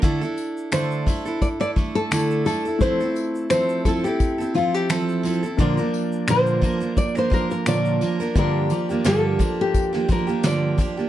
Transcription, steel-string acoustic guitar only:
X:1
M:4/4
L:1/16
Q:"Swing 16ths" 1/4=86
K:Gdor
V:1 name="Steel-string acoustic guitar"
[D,A,DEA] [DEA]3 [D,A,DEA]2 [A,DEA] [DEA]2 [DEA] [A,DEA]2 [D,A,DEA]2 [A,DEA] [DEA] | [F,CEA] [CEA]3 [F,CEA]2 [F,CEA] [CEA]2 [CEA] [F,CEA]2 [F,CEA]2 [F,CEA] [CEA] | [B,,D,F,B,DB] [F,B,DB]3 [B,,D,F,B,DB]2 [F,B,DB] [F,B,DB]2 [F,B,DB] [F,B,DB]2 [B,,D,F,B,DB]2 [F,B,DB] [F,B,DB] | [G,,D,F,B,DG]2 [F,B,DG] [F,B,DG] [G,,D,F,B,DG]2 [F,B,DG]3 [F,B,DG] [F,B,DG] [F,B,DG] [G,,D,F,B,DG]2 [F,B,DG] [F,B,DG] |]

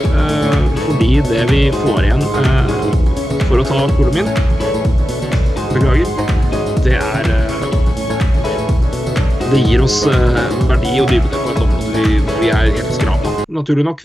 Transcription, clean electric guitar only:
X:1
M:4/4
L:1/8
Q:"Swing 16ths" 1/4=125
K:A
V:1 name="Clean electric guitar"
[EGAc] z2 [EGAc] z3 [^DFG^B]- | [^DFG^B] z2 [DFGB] z4 | [EGAc] z2 [EGAc] z3 [^DFG^B]- | [^DFG^B] z2 [DFG^d] z4 |
[EGAc] z2 [EGAB] z3 [^DFG^B]- | [^DFG^B] z2 [DFGBg] e f e c | [EGAc] z2 [EGAB] z3 [^DFG^B] |]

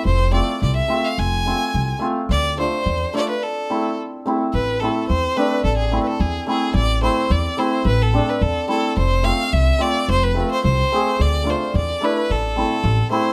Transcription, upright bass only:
X:1
M:2/4
L:1/8
Q:1/4=108
K:Am
V:1 name="Upright bass" clef=bass
F,,,2 C,, z | F,,,2 C,, z | D,,2 E,, z | z4 |
A,,,2 E,, z | A,,,2 E,, z | A,,,2 E,, z | A,,,2 E,, z |
F,,,2 C,, z | F,,,2 C,, z | D,,2 E,, z | A,,,2 A,,, z |]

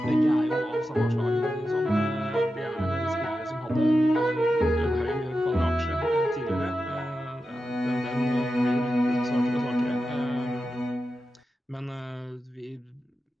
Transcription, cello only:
X:1
M:4/4
L:1/8
Q:1/4=128
K:B
V:1 name="Cello" clef=bass
B,,2 z2 A,,2 z2 | G,,2 z2 F,,2 z2 | B,,2 z2 D,,2 z2 | E,,2 z2 F,,2 z2 |
B,,8- | B,,8 |]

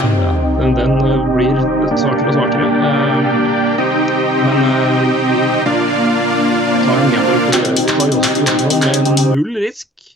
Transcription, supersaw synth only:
X:1
M:4/4
L:1/16
Q:1/4=128
K:Cm
V:1 name="Supersaw synth"
[CEGeg]16 | [B,DGdg]16 | [CEGeg]16 | [B,DFdf]16 |
[CEGeg]3 [CEGeg]2 [CEGeg]2 [CEGeg]3 [CEGeg]3 [CEGeg]3 |]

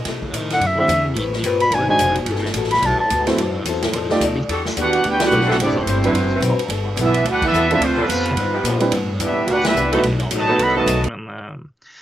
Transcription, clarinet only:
X:1
M:4/4
L:1/8
Q:"Swing" 1/4=217
K:Em
V:1 name="Clarinet"
z3 f e e2 z | z3 b ^g g2 z | z3 b a a2 z | z8 |
z8 | z8 | z8 | z8 |
z8 | z8 |]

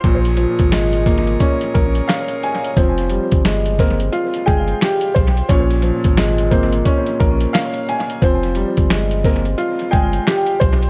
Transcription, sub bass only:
X:1
M:4/4
L:1/16
Q:"Swing 16ths" 1/4=88
K:Fm
V:1 name="Sub bass" clef=bass
B,,,3 A,,,4- A,,, z2 B,,,2 z4 | F,,,3 G,,,4- G,,, z2 G,,,2 z2 =B,,,2 | B,,,3 A,,,4- A,,, z2 B,,,2 z4 | F,,,3 G,,,4- G,,, z2 G,,,2 z2 =B,,,2 |]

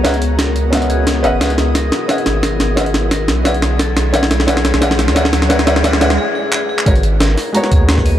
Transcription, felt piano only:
X:1
M:4/4
L:1/8
Q:"Swing 16ths" 1/4=176
K:B
V:1 name="Felt piano"
[CBdef] z3 [B,Cdef]3 [CBdef] | [CBdef] z3 [CBdef] z3 | [CBdef] z3 [CB=def] z3 | [CB=def] z [CBdef] z [CBdef] z [CBdef] z |
[CB=def] [CBdef] [CBdef] [CBdef] z4 | [G,FABc] z3 [G,B,Fca]4 |]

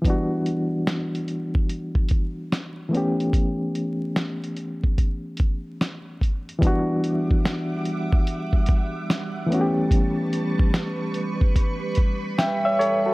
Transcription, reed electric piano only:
X:1
M:4/4
L:1/16
Q:"Swing 16ths" 1/4=73
K:Edor
V:1 name="Reed electric piano"
z16 | z16 | z16 | z12 [eg] [ce] [Ac] [FA] |]
V:2 name="Reed electric piano"
[E,F,G,B,DF]12- [E,F,G,B,DF]2 [E,A,B,CG]2- | [E,A,B,CG]12- [E,A,B,CG]2 z2 | [E,G,B,DF]12- [E,G,B,DF]2 [E,A,B,CFG]2- | [E,A,B,CFG]12- [E,A,B,CFG]2 z2 |]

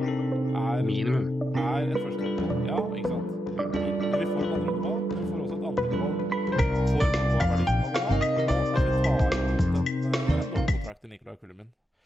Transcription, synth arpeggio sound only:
X:1
M:4/4
L:1/8
Q:"Swing 16ths" 1/4=110
K:Cdor
V:1 name="Synth arpeggio sound"
z c z3 d z =B | z d A =B z d z d | z =B z3 B z =b | z8 |
z8 |]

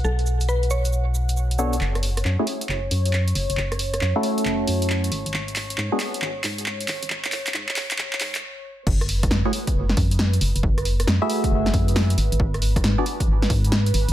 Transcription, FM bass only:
X:1
M:4/4
L:1/16
Q:"Swing 16ths" 1/4=136
K:F#m
V:1 name="FM bass" clef=bass
B,,,16 | F,,,4 F,, z3 F,,,2 F,,4 F,,, F,,, | F,,,4 F,, z3 F,,,2 F,,4 G,,, G,,, | G,,,4 G,, z3 G,,,2 G,,4 G,,, G,,, |
G,,,4 G,, z3 G,,,2 G,,2 z4 | F,,,4 F,, z3 F,,,2 F,,4 F,,, F,,, | F,,,4 F,, z3 F,,,2 F,,4 G,,, G,,, | G,,,4 G,, z3 G,,,2 G,,4 G,,, G,,, |]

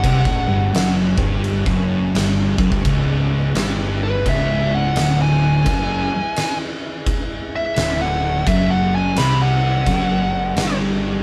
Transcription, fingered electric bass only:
X:1
M:4/4
L:1/16
Q:"Swing" 1/4=86
K:C#m
V:1 name="Fingered electric bass" clef=bass
^B,,, A,,, =G,,,2 F,,,2 G,,,3 F,,,3 G,,,2 F,,, G,,, | C,,,4 =G,,,4 C,,,4 =D,,,4 | F,,,2 z8 z2 =D,,,4 | F,,,4 ^B,,,4 F,,,4 =G,,,4 |]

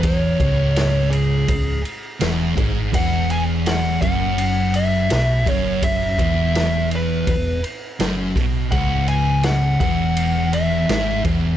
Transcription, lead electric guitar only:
X:1
M:4/4
L:1/8
Q:1/4=83
K:C#m
V:1 name="Lead electric guitar"
c3 G2 z3 | f g f f2 e2 c | e3 B2 z3 | f g f f2 e2 z |]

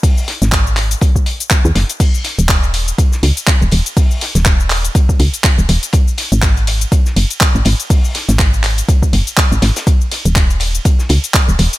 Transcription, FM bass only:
X:1
M:4/4
L:1/16
Q:"Swing 16ths" 1/4=122
K:Abdor
V:1 name="FM bass" clef=bass
z3 A,,,4 z6 E,, G,,, z | z3 E,,,4 z3 D,, z2 E,,, E,,, z | z3 E,,,4 z3 D,, z2 E,,, E,,, z | z3 A,,,4 z3 G,,, z2 A,,, A,,, z |
z3 A,,,4 z3 G,,, z2 A,,, A,,, z | z3 E,,,4 z3 D,, z2 E,,, E,,, z |]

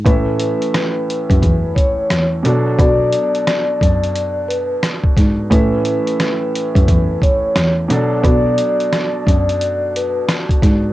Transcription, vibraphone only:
X:1
M:4/4
L:1/16
Q:"Swing 16ths" 1/4=88
K:A
V:1 name="Vibraphone"
B8- B2 c3 z3 | d8- d2 B2 z4 | B8- B2 c3 z3 | d8- d2 B2 z4 |]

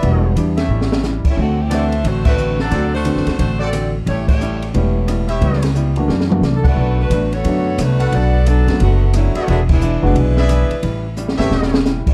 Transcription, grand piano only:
X:1
M:4/4
L:1/8
Q:"Swing" 1/4=178
K:Amix
V:1 name="Grand piano"
[E,G,B,DF]2 [E,G,B,DG] z4 z | z2 [E,A,=CDF] z4 z | z2 [E,A,=CDF] z4 z | z4 [E,A,B,CG]3 z |
[E,G,B,CG] z2 [E,A,_B,DF] z [E,A,^A,DF] z2 | z4 [D,A,B,CF]3 z | z3 [D,A,B,CF] z4 | z3 [E,^G,B,DF] z4 |
z3 [E,A,B,CG] z4 |]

